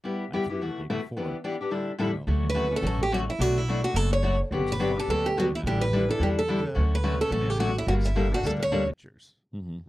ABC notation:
X:1
M:4/4
L:1/8
Q:"Swing" 1/4=215
K:D
V:1 name="Steel-string acoustic guitar"
z8 | z8 | z B2 A A G F E | F E2 F A c2 z |
z B2 A A G F E | G B2 A G A2 z | z B2 A A G F E | F E2 F A c2 z |]
V:2 name="Steel-string acoustic guitar"
[G,B,EG] z [G,B,EG] [B,EG] [B,,E,A,EF] z [B,,E,A,EF] z | [E,B,DG] z [E,B,DG] [B,DG] [A,,D,G,DEA] z [A,,D,G,DEA] z | [D,F,A,CF] z [D,F,A,CF] [A,CF] [D,F,A,CF] z [D,F,A,CF] z | [B,,F,A,DF] z [B,,F,A,DF] [A,DF] [B,,F,A,DF] z [B,,F,A,DF] z |
[D,F,B,DG] z [D,F,B,DG] [B,DG] [D,F,B,DG] z [D,F,B,DG] z | [D,G,DEA] z [D,G,DEA] [DEA] [D,G,DEA] z [D,G,DEA] z | [D,F,A,CF] z [D,F,A,CF] [A,CF] [D,F,A,CF] z [D,F,A,CF] z | [D,G,_B,DA] z [D,G,B,DA] [B,DA] [D,G,B,DA] z [D,G,B,DA] z |]
V:3 name="Upright bass" clef=bass
z8 | z8 | D,,4 A,,,4 | B,,,4 F,,,4 |
G,,,4 D,,4 | A,,,4 E,,4 | D,,4 A,,,4 | G,,,4 D,,4 |]